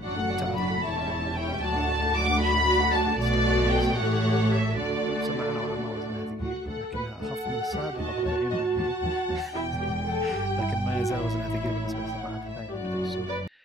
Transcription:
0.03 double bass section F#1, cello section F#2, viola section F#3 D4, violin section F#4 D5 F#5
0.17 viola section A3 F#4, violin section A4 F#5
0.31 viola section F#3 D4, violin section F#4 D5
0.43 viola section A3 F#4, violin section A4 F#5
0.57 viola section F#3 D4, violin section F#4 D5 B5
0.70 viola section A3 F#4, violin section A4 F#5
0.82 double bass section E1, cello section E2, viola section E4, violin section E4 C#5 A5
0.97 viola section C#4, violin section G4 E5
1.09 viola section E4, violin section E4 C#5
1.23 viola section C#4, violin section G4 E5
1.35 viola section E4, violin section E4 C#5 G5
1.49 viola section C#4, violin section G4 E5
1.62 cello section D2, double bass section D2, viola section F#3 F#4, violin section F#4 D5 A5
1.75 viola section A3 D4, violin section A4 F#5
1.87 viola section F#3 F#4, violin section F#4 D5
2.01 viola section A3 D4, violin section A4 F#5
2.13 viola section F#3 F#4, violin section F#4 D5 D6
2.26 viola section A3 D4, violin section A4 F#5
2.39 viola section F#3 F#4, violin section F#4 D5 B5
2.52 viola section A3 D4, violin section A4 F#5
2.64 viola section F#3 F#4, violin section F#4 D5
2.78 viola section A3 D4, violin section A4 F#5
2.90 viola section F#3 F#4, violin section D5 A5
2.94 violin section F#4
3.05 viola section A3 D4, violin section A4 F#5
3.18 double bass section B1, cello section B2, viola section A3 F#4, violin section A4 D5
3.70 violin section G5
3.96 double bass section A1, cello section A2, viola section A3 G4, violin section A4 C#5 F#5
4.51 violin section E5
4.77 double bass section D2, cello section D3, viola section A3 F#4, violin section A4 D5
6.39 double bass section D2, cello section D2, viola section F#4, violin section F#5
6.66 double bass section D2, cello section D2, viola section A4, violin section F#5
6.93 cello section D2, double bass section D2, viola section B4, violin section F#5
7.20 double bass section D2, cello section D2, viola section A4, violin section F#5
7.46 cello section D2, double bass section D2, violin section F#5
7.72 double bass section D2, cello section D2, viola section G4, violin section F#5
7.98 double bass section D#2, cello section D#2, viola section F#4, violin section D#5 A5
8.25 double bass section D#2, cello section D#2, violin section C#5 A5
8.50 double bass section D#2, cello section D#2, violin section D#5 A5
8.76 double bass section D#2, cello section D#2, violin section F#5 A5
9.02 double bass section D#2, cello section D#2, violin section A5
9.28 double bass section D#2, cello section D#2, violin section A5
9.54 double bass section E1, cello section E2, viola section E4, violin section G5
9.80 viola section G4
10.06 viola section A4
10.32 double bass section G1, cello section G2, viola section G4, violin section G5
10.60 viola section E4
10.87 viola section F#4
11.13 double bass section A1, cello section A2, viola section E4, violin section C#5 E5
11.94 violin section G5
12.21 violin section F#5
12.48 violin section E5
12.68 viola section G4
12.75 double bass section F#1, cello section F#2, viola section F#4, violin section D5
13.28 viola section B4, violin section D5

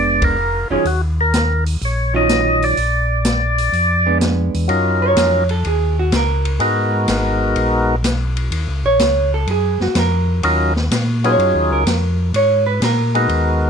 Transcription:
Already playing: tonewheel organ F1 D5, hollow-body jazz guitar G#3 B3 D4
0.22 tonewheel organ A#4, kick, ride
0.70 tonewheel organ F1 G#4, hollow-body jazz guitar D#3 F#3 C#4 F4
0.85 tonewheel organ D#2 F#4, open hi-hat
1.21 tonewheel organ A#4
1.34 snare, closed hi-hat
1.66 open hi-hat
1.81 tonewheel organ A#1 C#5, open hi-hat
2.14 hollow-body jazz guitar D#3 F#3 C#4 F4, tonewheel organ D#5
2.29 snare, closed hi-hat
2.62 tonewheel organ D5, open hi-hat
2.77 tonewheel organ A#1, open hi-hat
3.25 snare, closed hi-hat
3.58 open hi-hat
3.73 tonewheel organ F2, open hi-hat
4.06 hollow-body jazz guitar G#3 B3 D4
4.21 snare, closed hi-hat
4.54 tonewheel organ E2, open hi-hat
4.68 tonewheel organ F#2 F#3 C#4 D#4 F4 A#4, ride
5.02 hollow-body jazz guitar C#5
5.17 tonewheel organ F2, snare, hi-hat pedal, ride
5.49 hollow-body jazz guitar A4, ride
5.65 tonewheel organ D#2, hollow-body jazz guitar G#4, ride
5.99 hollow-body jazz guitar F#4
6.12 tonewheel organ C#2, hollow-body jazz guitar A#4, snare, hi-hat pedal, ride
6.45 ride
6.59 tonewheel organ G#2 G#3 B3 D#4 F#4 A#4, ride
7.08 tonewheel organ G#1, snare, hi-hat pedal, ride
7.56 tonewheel organ A#1, ride
8.03 tonewheel organ B1, snare, hi-hat pedal, ride
8.37 ride
8.51 tonewheel organ D#2, ride
8.68 tonewheel organ C#2
8.84 tonewheel organ A#1, hollow-body jazz guitar C#5
8.99 tonewheel organ C#2, snare, hi-hat pedal, ride
9.34 hollow-body jazz guitar A4
9.47 tonewheel organ F#2, hollow-body jazz guitar G#4, ride
9.80 tonewheel organ F#2, hollow-body jazz guitar F#4, snare
9.95 tonewheel organ F2, hollow-body jazz guitar A#4, snare, hi-hat pedal, ride
10.43 tonewheel organ D#2 F#3 C#4 D#4 F4 A#4, ride
10.76 snare
10.91 tonewheel organ A#2, snare, hi-hat pedal, ride
11.24 tonewheel organ F#3 C#4 D#4 F4 G#4, hollow-body jazz guitar C#5, ride
11.38 tonewheel organ F#2, ride
11.54 tonewheel organ D#2
11.70 tonewheel organ C#2, hollow-body jazz guitar A#4
11.86 tonewheel organ F2, snare, hi-hat pedal, ride
12.34 tonewheel organ G#2, hollow-body jazz guitar C#5, ride
12.66 hollow-body jazz guitar B4
12.81 tonewheel organ A#2, hollow-body jazz guitar A#4, snare, hi-hat pedal, ride
13.15 tonewheel organ G#3 B3 D#4 F#4 A#4, ride
13.29 tonewheel organ D#2, ride

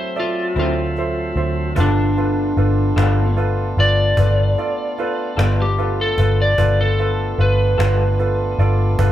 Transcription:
Already playing: tonewheel organ F#3 A3 C4 E5, electric slide guitar C5
0.16 electric slide guitar F4, grand piano A4 D5 E5, cajon slap
0.56 fingered electric bass D2, clean electric guitar D3 F#3 C4 E4, electric slide guitar F4, grand piano A4 C5 E5, cajon slap
0.96 grand piano A4 C5 E5, cajon slap
1.36 fingered electric bass D2, grand piano A4 C5 E5, cajon slap
1.76 fingered electric bass G1, clean electric guitar G3 B3 F4 A4, tonewheel organ A3 B3 D4 F4, grand piano F4 A4 B4, cajon bass
1.80 electric slide guitar D4
2.17 grand piano F4 A4 B4, cajon slap
2.57 fingered electric bass G1, grand piano F4 A4 B4, cajon slap
2.96 fingered electric bass G1, clean electric guitar G3 B3 F4 A4, grand piano F4 A4 B4, cajon slap
3.37 grand piano F4 A4 B4, cajon slap
3.77 fingered electric bass G1, grand piano F4 A4 B4, electric slide guitar D5, cajon slap
4.17 fingered electric bass G1, grand piano F4 A4 B4, cajon bass
4.58 grand piano F4 A4 D5, cajon slap
4.98 grand piano F4 A4 B4, cajon slap
5.37 fingered electric bass G1, clean electric guitar G3 B3 F4 A4, grand piano F4 A4 B4, cajon slap
5.62 electric slide guitar G4
5.78 grand piano F4 A4 B4, cajon slap
6.01 electric slide guitar A4
6.18 fingered electric bass G1, grand piano F4 A4 B4, cajon bass
6.42 electric slide guitar D5
6.58 fingered electric bass G1, tonewheel organ A3 B3 D4 F4, grand piano F4 A4 B4, cajon bass
6.81 electric slide guitar A4
6.99 grand piano F4 A4 B4, cajon slap
7.38 fingered electric bass G1, grand piano F4 A4 B4, electric slide guitar B4, cajon slap
7.78 fingered electric bass G1, clean electric guitar G3 B3 F4 A4, grand piano F4 A4 B4, cajon slap
8.19 grand piano F4 A4 B4, cajon slap
8.58 fingered electric bass G1, grand piano F4 A4 D5, cajon slap
8.99 fingered electric bass G1, grand piano F4 A4 B4, cajon bass

